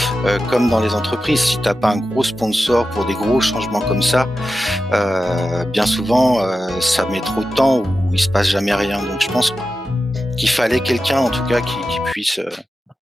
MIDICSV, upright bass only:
0, 0, Header, 1, 2, 480
1, 0, Start_track
1, 0, Tempo, 574163
1, 1513, Time_signature, 7, 3, 24, 8
1, 10136, End_track
2, 0, Start_track
2, 0, Title_t, "Upright bass"
2, 0, Program_c, 0, 32
2, 0, Note_on_c, 0, 35, 109
2, 348, Note_off_c, 0, 35, 0
2, 562, Note_on_c, 0, 42, 95
2, 895, Note_off_c, 0, 42, 0
2, 1043, Note_on_c, 0, 35, 81
2, 1375, Note_off_c, 0, 35, 0
2, 1520, Note_on_c, 0, 33, 99
2, 2021, Note_off_c, 0, 33, 0
2, 2238, Note_on_c, 0, 40, 94
2, 2571, Note_off_c, 0, 40, 0
2, 2713, Note_on_c, 0, 33, 86
2, 3048, Note_off_c, 0, 33, 0
2, 3193, Note_on_c, 0, 35, 93
2, 3695, Note_off_c, 0, 35, 0
2, 3907, Note_on_c, 0, 42, 90
2, 4243, Note_off_c, 0, 42, 0
2, 4387, Note_on_c, 0, 35, 80
2, 4723, Note_off_c, 0, 35, 0
2, 4871, Note_on_c, 0, 33, 92
2, 5373, Note_off_c, 0, 33, 0
2, 5591, Note_on_c, 0, 40, 92
2, 5925, Note_off_c, 0, 40, 0
2, 6074, Note_on_c, 0, 33, 83
2, 6408, Note_off_c, 0, 33, 0
2, 6555, Note_on_c, 0, 30, 109
2, 7057, Note_off_c, 0, 30, 0
2, 7273, Note_on_c, 0, 37, 94
2, 7607, Note_off_c, 0, 37, 0
2, 7751, Note_on_c, 0, 33, 91
2, 8086, Note_off_c, 0, 33, 0
2, 8233, Note_on_c, 0, 35, 103
2, 8737, Note_off_c, 0, 35, 0
2, 8960, Note_on_c, 0, 42, 92
2, 9293, Note_off_c, 0, 42, 0
2, 9438, Note_on_c, 0, 35, 83
2, 9772, Note_off_c, 0, 35, 0
2, 9919, Note_on_c, 0, 40, 104
2, 10136, Note_off_c, 0, 40, 0
2, 10136, End_track
0, 0, End_of_file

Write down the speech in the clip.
comme dans les entreprises, si t'as pas un gros sponsor pour des gros changements comme ça, bien souvent ça met trop de temps ou il se passe jamais rien. Donc je pense qu'il fallait quelqu'un en tout cas qui, qui puisse